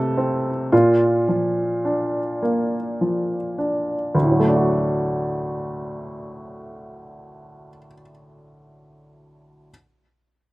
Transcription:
upright piano
Already playing: F2 C3 A3 C4 A4
0.17 C4
0.72 A#2 F4
1.28 F3
1.85 D4
2.42 A#3
3.01 F3
3.58 D4
4.15 D2
4.23 A2
4.31 F#3
4.40 A3
4.48 D4
4.56 F#4

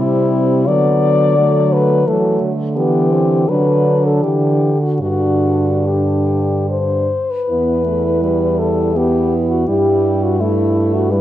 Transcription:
french horn
Already playing: C3 G3 C4 E4
0.67 D3 F#3 B3 D5
1.38 F#3 A3
1.73 B4
2.05 E3 F#3 A3 A4
2.41 D3
2.76 E3 B3 G4
3.11 C4
3.48 D3 F#3 D4 B4
4.06 A4
4.23 D3 E3 G4
4.82 F#4
5.01 G2 D3 D4 F#4
5.86 G4
6.70 C5
7.31 B4
7.49 E2 B3 E4
7.86 A3
8.23 G3
8.59 A4
8.96 B3 E4 G4
9.51 F#4
9.67 G2 G3 E4 G4
10.24 F#4
10.40 A3 E4
10.95 F#4
11.11 G3 E4 B4

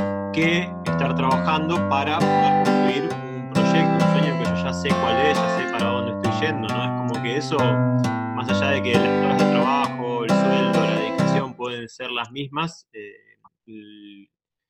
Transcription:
steel-string acoustic guitar
Already playing: G2
0.42 F2
0.86 E2
1.31 F2
1.75 G2
2.20 D3 G3 B3 G4
2.65 D3 G3 B3 G4
2.88 B3 G4
3.10 C3
3.55 E3 G3 C4 E4
4.00 E3 G3 C4 E4
4.23 C4 E4
4.45 F2
4.89 F3 A3 C4 F4
5.35 F3 A3 C4 F4
5.57 C4 F4
5.79 G2
6.24 A2
6.69 B2
7.14 C3
7.59 B2
8.04 A2
8.49 G2
8.94 D3 G3 B3 G4
9.39 D3 G3 B3 G4
9.62 B3 G4
9.84 C3
10.29 E3 G3 C4 E4
10.73 E3 G3 C4 E4
10.96 C4 E4
11.18 C3 E3 G3 C4 E4

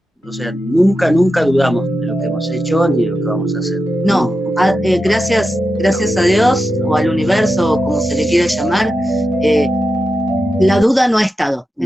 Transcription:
marimba
0.23 C3 A3 E4
0.31 C3 A3 E4
0.39 C3 A3 E4
0.48 A3 E4
0.52 C3
0.57 A3 E4
0.62 C3
0.66 C3 A3 E4
0.74 A3 E4
0.79 C3
0.84 A3 E4
0.88 C3 E4
0.97 C3 F3 D4
1.04 C3 F3 D4
1.12 F3 D4
1.17 C3 D4
1.24 C3 F3 D4
1.33 F3 D4
1.38 C3 F3 D4
1.48 C3 F3 D4
1.56 C3 F3 D4
1.64 D4
1.72 C3 E3 D4 G4 C5
1.80 C3 E3 D4
1.89 C3 E3 D4
1.98 E3 D4
2.02 C3 D4
2.08 E3 E5
2.12 C3 D4
2.16 E3 D5
2.21 C3 D4 B4
2.25 E3
2.32 C3 E3 D4
2.40 C3 E3 D4 C5
2.45 G4
2.49 C3 E3 D4
2.57 C3 D4
2.62 E3
2.66 C3 D4 G4 B4
2.71 E3 D4
2.80 C3 E3 D4
2.89 C3 E3 D4 F4 A4
2.98 C3 E3 D4
3.07 C3
3.15 C3 F3 D4 E4 G4
3.23 C3 F3 D4
3.30 C3 F3 D4
3.40 C3 F3 D4 F4
3.51 C3 F3
3.60 C3 F3 A4
3.64 F4
3.69 C3 F3
3.77 C3 F3
3.86 C3 F3 D4 A4 C5
3.94 C3 F3 D4 A4 C5
4.01 C3 D4 A4 C5
4.05 F3 A4 C5
4.09 C3 D4
4.14 F3 D4 A4 C5
4.21 C3 F3 D4 A4 C5
4.31 C3 F3 D4 A4 C5
4.38 C3 F3 D4 A4 C5
4.45 C3 D4 A4 C5
4.51 F3 C5
4.58 F2 G3 A3 A4 C5
4.66 F2 G3 A3
4.74 F2 G3 A3
4.82 G3 A3
4.87 F2 A3
4.94 F2 G3 F5
4.98 A3
5.03 F2 G3 A3 C5 E5
5.12 G3 A3
5.17 F2
5.21 G3 A3
5.26 F2 D5
5.30 G3 A3 B4
5.36 F2 G3
5.41 A3
5.46 F2 G3 A3
5.52 A4 C5
5.57 F2 G3 A3
5.66 F2 G3 A3
5.74 F2 G3 A3 G4 B4
5.83 F2 G3 A3
5.91 G3 A3
6.00 A2 G3 C4 E4 A4
6.08 A2 G3 C4
6.16 A2 G3 C4
6.23 G3 C4 E4 G4
6.29 A2 G3
6.34 C4
6.39 A2 G3
6.43 C4 B4
6.47 A2 G3 G4
6.51 C4
6.57 A2 G3 C4
6.64 G3
6.69 C3 G3 B3 G4 C5
6.76 C3 G3 B3 G4 C5
6.83 G3 B3 G4 C5
6.89 C3 G4 C5
6.95 C3 G3 B3 G4
7.00 B3 C5
7.05 G3 G4 C5
7.09 C3 B3
7.13 G3 G4 C5
7.18 C3 G3 B3 G4
7.23 C5
7.28 C3 G3 B3 G4 C5
7.41 E2 G3 B3 B4 D5
7.49 E2 G3 B3
7.57 G3 B3
7.65 E2 G3 B3 C5 E5
7.73 E2 G3 B3
7.82 G3 B3
7.88 E2 B3 B4 D5
7.93 G3
7.99 E2 B3
8.12 E2 G#3 A#3 G#4 C5
8.20 E2 G#3 A#3
8.28 E2 G#3 A#3
8.37 E2 G#3 A#3
8.46 E2 G#3 A#3 D#5
8.55 G#3 A#3
8.60 E2 G#3 A#3 D5 F5
8.69 E2 G#3 A#3
8.83 E2 G3 B3 E5 G5
8.91 E2 G3 B3
9.00 E2 G3 B3
9.07 G3 B3 B4 D5
9.13 E2 B3
9.17 G3
9.23 E2 B3
9.28 G3 B3
9.32 E2 G3 C5 E5
9.38 B3
9.44 E2 G3 B3
9.56 E2 G3 B3 E5 G5
9.62 G3 B3 E5 G5
9.66 E2 E5 G5
9.73 G3 B3 E5 G5
9.77 E2
9.81 G3 B3 E5 G5
9.88 E2 G3 B3 E5 G5
9.95 E2 G3 E5 G5
9.99 B3 E5 G5
10.06 E2 G3 B3 E5 G5
10.13 E2 G3 E5 G5
10.19 B3 G5
10.28 G2 A3 B3 D5 F5
10.36 G2 A3 B3
10.43 A3 B3
10.49 G2 B3 D5
10.53 A3 B4
10.57 G2 B3
10.62 A3 B3
10.70 G2 A3 B3
10.78 A3 G4 B4

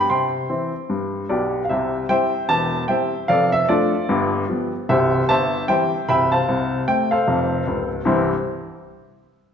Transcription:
upright piano
0.10 C3 G5 C6
0.50 E3 C4 E4
0.89 G2
1.29 B1 B2 G4 D5
1.65 F5
1.69 C2 C3 G4 C5 E5
2.09 G3 C4 E4 C5 E5 G5
2.49 E1 E2 A5
2.88 G3 C4 E4 C5 E5 G5
3.28 F1 F2 A4 D5 F5
3.52 E5
3.69 F3 A3 D4 F4 A4 D5
4.09 G1 G2
4.49 F3 G3 B3
4.89 C1 C2 G4 C5 E5
5.29 G1 C5 E5 A5
5.68 E3 G3 C4 C5 E5 G5
6.09 C1 C2 E5 G5 B5
6.32 C5 F5 A5
6.48 C2 C3
6.88 C3 A3 C4 G5
7.11 A4 C5 F5
7.27 F1 F2
7.67 C#1 C#2
8.05 C2 G2 E3 G3 C4 E4 C5

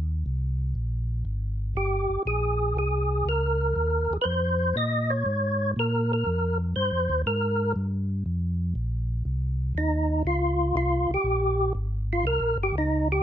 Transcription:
tonewheel organ
Already playing: D#2
0.26 C2
0.75 A#1
1.25 G#1
1.75 G1 G4
2.10 G1
2.25 A#1 G#4
2.75 C2 G#4
3.25 C#2 A#4
3.76 D#2
4.10 D#2 G#4
4.22 F2 B4 C5
4.76 A#2 D#5
5.10 C#5
5.26 G#2
5.76 A#2 A#4
6.13 A#4
6.26 F2
6.76 G2 C5
6.92 F2
7.09 D#2
7.26 G#2 A#4
7.76 G2
8.26 F2
8.75 A#1
9.25 C2
9.75 D#2 D#4
10.25 C#2 F4
10.75 C2 F4
11.09 C2
11.14 G4
11.24 A#1
11.75 G#1
12.13 F4
12.23 C2 A#4
12.40 A#1
12.56 G1
12.63 G4
12.72 C#2
12.78 D#4
13.12 G4

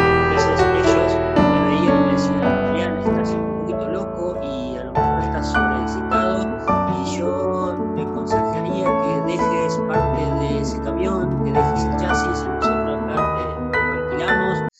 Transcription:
grand piano
Already playing: E1 E2 G4
0.36 A4 C#5 A5
0.59 F#4
0.84 E4 A4 C#5 A5
1.36 F#1 F#2 D4
1.88 C#4 A4 D5 A5
2.42 G1 G2 B3 D5 E5 G5
3.05 A0 A1 A3
3.72 C#5 E5
4.35 C#5 E5
4.95 D2 A4 F#5 A5
5.17 A2
5.37 D4
5.54 A3 F#5 D6 F#6
5.75 A2
5.95 F#4
6.11 A3 E5 E6
6.32 A2
6.51 A3
6.68 F#2 D5 A5 D6
6.89 F#3
7.06 D4
7.25 A4
7.44 F#4
7.62 D4
7.79 A3
7.97 F#3
8.16 A3
8.31 A2 A4 E5 A5
8.52 E3
8.70 C#4
8.86 A3 C#5 A5 C#6
9.05 E3
9.24 E4
9.39 A3 B4 B5
9.60 E3
9.77 A3
9.94 C#2 A4 E5 A5
10.13 C#3
10.31 E4
10.49 A3
10.67 C#3
10.86 E4
11.04 A3
11.22 C#3
11.39 A3
11.55 D2 A4 F#5 A5
11.74 A2
11.93 D4
12.09 A3 F#5 D6 F#6
12.28 A2
12.46 F#4
12.62 A3 E5 E6
12.82 A2
13.00 A3
13.14 D#2 D#5 D#6
13.19 B5
13.38 D#3
13.57 B3
13.73 A4 B5 F#6 B6
13.93 B4
14.12 F#4
14.28 A3 A5 F#6 A6
14.48 D#3

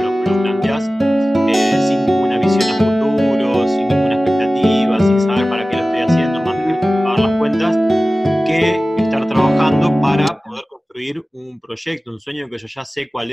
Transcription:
steel-string acoustic guitar
Already playing: E3 G3 B3 F#4
0.26 G3
0.62 D2 A3
1.00 C#4
1.35 E4
1.54 F#4
1.72 D3 C#4
2.08 F#4
2.43 G3
2.60 A3
2.79 D2 A3
3.18 C#4
3.54 F#4
3.90 D3 C#4
4.27 F#4
4.63 A3
4.99 E2 G3
5.36 B3
5.73 E4
6.08 E3 B3
6.45 F#4
6.82 G3
7.17 D2 A3
7.53 E4
7.90 F#4
8.25 D3 E4
8.61 A4
8.98 A3
9.35 D2 D3 A3 C#4 F#4
9.72 D3
10.07 G3

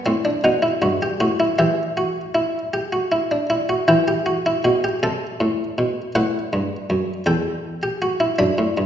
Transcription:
harpsichord
Already playing: A5
0.06 A2 C4
0.25 D4
0.44 B2 D#4 F#5
0.62 E4
0.82 G2 F#4
1.02 G4
1.20 A2 F#4
1.40 E4
1.59 E3 G4 E5
1.97 F#4
2.35 E4
2.74 G4
2.93 F#4
3.12 E4
3.31 D4
3.50 E4
3.69 F#4
3.88 E3 E4 G5
4.08 G4
4.26 F#4
4.46 E4
4.64 B2 F#4
4.84 G4
5.03 C3 A4 A5
5.40 A2
5.78 B2
6.15 A2 B4 F#5
6.53 G2
6.90 F#2
7.26 E2 A4 G5
7.83 G4
8.02 F#4
8.20 E4
8.39 F#2 D4 B5
8.58 A2
8.77 G2

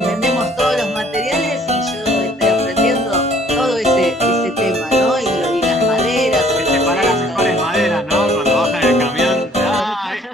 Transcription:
harpsichord
0.04 D5
0.22 E3 C4 E5
0.41 F5
0.59 D3 D4 G#5
0.78 A5
0.96 G#5
1.14 F#5
1.32 E3 C#4 E5
1.68 B3 F#5
1.87 G#5
2.06 C#3 A3 A5
2.41 A2 E4 G5
2.59 C#4
2.77 C#3 A3 F5
2.95 G5
3.13 C#4 F5
3.31 E5
3.49 D3 D4 D5
3.85 C3 F4 E5
4.03 E4
4.20 A#2 D4 F5
4.57 A2 G5
4.74 A5
4.91 C3 C4 A4
5.26 D3 G4
5.44 F4
5.62 E3 B3 E4
5.81 A3
5.98 B3 G4
6.16 C4
6.33 D#3 D#4 A4
6.41 B4
6.49 E4 A4
6.56 B4
6.65 C#3 D#4 A4
6.72 B4
6.80 A4
6.86 C#4
7.03 B2 B3 G#4
7.38 A2 C#4 F#4
7.58 D#4
7.74 G#2 E4
8.11 G#2 D4 B4
8.29 G#4
8.45 A2 C4 E4
8.64 D4
8.82 B2 C4 G#4
9.00 B3
9.18 C3 A3 A4
9.55 G2 B3 C5
9.74 B4

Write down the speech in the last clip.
vendemos todos los materiales y yo estoy aprendiendo todo ese, ese tema, ¿no? Y, lo, y las maderas y Te las separa las mejores maderas, ¿no? Cuando bajan en el camión, ah,